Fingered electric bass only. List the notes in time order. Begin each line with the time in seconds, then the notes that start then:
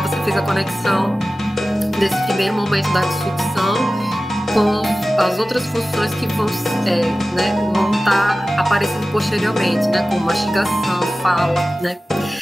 Already playing: G1
0.66 A#1
1.20 F1
2.11 C2
2.65 G1
3.57 A#1
4.11 F1
5.02 C2
5.56 G1
6.47 A#1
7.02 F1
7.92 C2
8.47 G1
9.38 A#1
9.93 F1
10.83 C2
11.37 G1
12.10 G1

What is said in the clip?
Você fez a conexão desse primeiro momento da sucção com as outras funções que vão é, né, vão estar tá aparecendo posteriormente, né, como mastigação, fala, né.